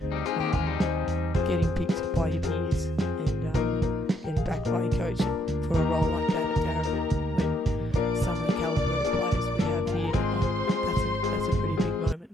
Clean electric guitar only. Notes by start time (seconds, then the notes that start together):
0.12 G3 D#4
0.26 G#3 F4
0.40 A#3 G4
0.53 G#3 F4
0.67 G3 D#4